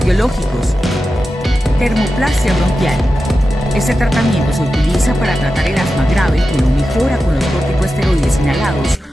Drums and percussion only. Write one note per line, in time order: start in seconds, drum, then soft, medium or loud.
0.01 kick loud
0.01 closed hi-hat medium
0.01 crash medium
0.22 closed hi-hat medium
0.32 closed hi-hat soft
0.42 closed hi-hat medium
0.63 kick medium
0.63 open hi-hat loud
0.83 snare loud
0.83 closed hi-hat medium
1.04 closed hi-hat medium
1.25 closed hi-hat medium
1.45 kick loud
1.56 closed hi-hat medium
1.61 closed hi-hat medium
1.66 kick loud
1.66 closed hi-hat medium
1.86 closed hi-hat medium
1.97 closed hi-hat soft
2.07 closed hi-hat medium
2.27 kick medium
2.27 open hi-hat medium
2.38 finger snap medium
2.48 snare loud
2.48 closed hi-hat medium
2.58 finger snap medium
2.68 closed hi-hat medium
2.79 snare soft
2.89 closed hi-hat medium
2.99 kick loud
3.20 closed hi-hat medium
3.25 closed hi-hat medium
3.30 kick loud
3.30 closed hi-hat medium
3.51 closed hi-hat medium
3.61 closed hi-hat soft
3.71 closed hi-hat medium
3.92 kick medium
3.92 open hi-hat medium
4.12 snare loud
4.12 closed hi-hat medium
4.33 closed hi-hat medium
4.53 closed hi-hat medium
4.74 kick loud
4.84 closed hi-hat soft
4.89 closed hi-hat medium
4.94 kick loud
4.94 closed hi-hat medium
5.15 closed hi-hat medium
5.25 closed hi-hat soft
5.36 closed hi-hat medium
5.56 kick medium
5.56 open hi-hat medium
5.67 finger snap medium
5.77 snare loud
5.77 closed hi-hat medium
5.87 finger snap medium
5.97 closed hi-hat medium
6.08 snare soft
6.18 closed hi-hat medium
6.28 kick loud
6.49 closed hi-hat soft
6.54 closed hi-hat medium
6.59 kick loud
6.59 closed hi-hat medium
6.79 closed hi-hat medium
6.90 closed hi-hat soft
7.00 closed hi-hat medium
7.20 kick medium
7.20 open hi-hat medium
7.41 snare loud
7.41 closed hi-hat medium
7.61 closed hi-hat medium
7.82 closed hi-hat medium
8.03 kick loud
8.13 closed hi-hat soft
8.18 closed hi-hat medium
8.23 kick loud
8.23 closed hi-hat medium
8.44 closed hi-hat medium
8.54 closed hi-hat soft
8.64 closed hi-hat medium
8.85 kick medium
8.85 open hi-hat medium